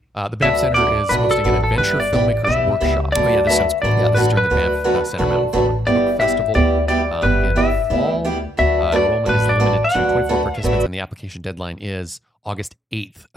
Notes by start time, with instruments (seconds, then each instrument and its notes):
0.41 upright bass D2, steel-string acoustic guitar D3 F#3 A3 D4 F#4 B4, electric slide guitar E5
0.74 steel-string acoustic guitar D3 F#3 A3 D4 F#4 B4, electric slide guitar D5
1.09 upright bass B1, steel-string acoustic guitar D3 F#3 A3 D4 F#4 B4, electric slide guitar B4
1.31 electric slide guitar A4
1.44 upright bass A1, steel-string acoustic guitar D3 F#3 A3 D4 F#4 B4
1.64 electric slide guitar A4
1.78 upright bass G1, steel-string acoustic guitar G3 B3 E4 G4, electric slide guitar B4
2.00 electric slide guitar D5
2.12 upright bass A1, steel-string acoustic guitar G3 B3 E4 G4
2.44 upright bass B1, steel-string acoustic guitar G3 B3 E4 G4, electric slide guitar E5
2.80 upright bass C#2, steel-string acoustic guitar G3 B3 E4 G4
3.12 upright bass D2, steel-string acoustic guitar D3 F#3 A3 D4 F#4 B4, electric slide guitar D5
3.47 steel-string acoustic guitar D3 F#3 A3 D4 F#4 B4, electric slide guitar E5
3.82 upright bass A1, steel-string acoustic guitar D3 F#3 A3 D4 F#4 B4, electric slide guitar D5
4.15 steel-string acoustic guitar D3 F#3 A3 D4 F#4 B4, electric slide guitar B4
4.37 electric slide guitar B4
4.50 upright bass D2, steel-string acoustic guitar D3 F#3 A3 D4 F#4 B4
4.84 steel-string acoustic guitar D3 F#3 A3 D4 F#4 B4
5.18 upright bass B1, steel-string acoustic guitar D3 F#3 A3 D4 F#4 B4
5.53 upright bass A1, steel-string acoustic guitar D3 F#3 A3 D4 F#4 B4
5.86 upright bass G1, steel-string acoustic guitar G3 B3 E4 G4, electric slide guitar D5
6.20 steel-string acoustic guitar G3 B3 E4 G4, electric slide guitar E5
6.54 upright bass D2, steel-string acoustic guitar G3 B3 E4 G4, electric slide guitar D5
6.88 steel-string acoustic guitar G3 B3 E4 G4, electric slide guitar D5
7.21 upright bass G1, steel-string acoustic guitar G3 B3 E4 G4, electric slide guitar B4
7.56 steel-string acoustic guitar G3 B3 E4 G4, electric slide guitar E5
7.90 upright bass D2, steel-string acoustic guitar G3 B3 E4 G4
8.24 steel-string acoustic guitar G3 B3 E4 G4
8.57 upright bass D2, steel-string acoustic guitar D3 F#3 A3 D4 F#4 B4, electric slide guitar E5
8.92 steel-string acoustic guitar D3 F#3 A3 D4 F#4 B4, electric slide guitar D5
9.26 upright bass A1, steel-string acoustic guitar D3 F#3 A3 D4 F#4 B4, electric slide guitar B4
9.49 electric slide guitar D5
9.60 steel-string acoustic guitar D3 F#3 A3 D4 F#4 B4
9.84 electric slide guitar F#5
9.94 upright bass D2, steel-string acoustic guitar D3 F#3 A3 D4 F#4 B4
10.29 steel-string acoustic guitar D3 F#3 A3 D4 F#4 B4
10.59 steel-string acoustic guitar D3, electric slide guitar E5
10.64 upright bass A1, steel-string acoustic guitar F#3 A3 D4 F#4 B4